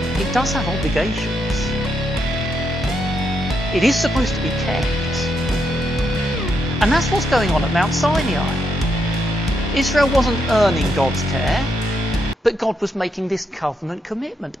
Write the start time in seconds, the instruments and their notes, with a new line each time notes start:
Already playing: fingered electric bass E1, distorted electric guitar E2 B2 E3, lead electric guitar B4
0.02 snare
0.15 fingered electric bass F#1, distorted electric guitar F#2 C#3 F#3, lead electric guitar C#5, kick, snare, crash
0.50 crash
0.83 fingered electric bass A1, distorted electric guitar A2 E3 A3, kick, crash
1.18 lead electric guitar B4, crash
1.50 fingered electric bass C#1, distorted electric guitar C#2 G#2 C#3, kick, crash
1.85 lead electric guitar C#5, crash
2.15 fingered electric bass E1, distorted electric guitar E2 B2 E3, lead electric guitar E5, kick, crash
2.52 crash
2.82 fingered electric bass F#1, distorted electric guitar F#2 C#3 F#3, lead electric guitar F#5, kick, crash
2.88 snare
3.18 crash
3.50 fingered electric bass A1, distorted electric guitar A2 E3 A3, lead electric guitar E5, kick, crash
3.84 crash
4.16 fingered electric bass C#1, distorted electric guitar C#2 G#2 C#3, lead electric guitar C#5, kick, crash
4.50 crash
4.71 lead electric guitar B4
4.83 fingered electric bass E1, distorted electric guitar E2 B2 E3, lead electric guitar B4, kick, crash
5.16 crash
5.36 snare
5.49 fingered electric bass E1, distorted electric guitar E2 B2 E3, kick, snare, crash
5.82 crash
5.99 fingered electric bass C#1, distorted electric guitar C#2 G#2, kick
6.15 fingered electric bass C#2, distorted electric guitar C#3 G#3, crash
6.32 fingered electric bass C#1, distorted electric guitar C#2 G#2
6.49 fingered electric bass E1, distorted electric guitar E2 B2 E3, kick, crash
6.81 fingered electric bass C#1, distorted electric guitar C#2 G#2 C#3, kick, crash
7.15 ride
7.36 snare
7.48 fingered electric bass E1, distorted electric guitar E2 B2 E3, kick, ride
7.82 ride
8.15 fingered electric bass F#1, distorted electric guitar F#2 C#3 F#3, kick, snare, ride
8.48 ride
8.81 fingered electric bass A1, distorted electric guitar A2 E3 A3, kick, ride
9.14 ride
9.48 fingered electric bass C#1, distorted electric guitar C#2 G#2 C#3, kick, ride
9.81 ride
10.01 snare
10.15 fingered electric bass E1, distorted electric guitar E2 B2 E3, kick, ride
10.49 ride
10.81 fingered electric bass F#1, distorted electric guitar F#2 C#3 F#3, kick, snare, ride
11.14 ride
11.47 fingered electric bass A1, distorted electric guitar A2 E3 A3, kick, ride
11.82 ride
12.13 fingered electric bass C#1, distorted electric guitar C#2 G#2 C#3, kick, ride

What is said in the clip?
it does have obligations. It is supposed to be kept. And that's what's going on at Mount Sinai. Israel wasn't earning God's care. But God was making this covenant commitment.